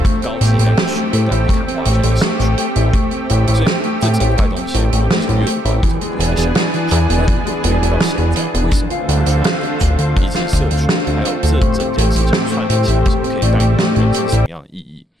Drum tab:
HH |xxxxxxxxxxxxxxxx|xxxxxxxxxxxxxxxx|xxxxxxxxxxxxxxxx|xxxxxxxxxxxxxxxx|
SD |----o-------o---|----o-------o---|----o-------o---|----o----o--o---|
BD |o-------o-------|o-------o-------|o-------o-------|o-----o-o-o-----|

HH |xxxxxxxxxxxxxxxx|
SD |----o-------o---|
BD |o-------o-------|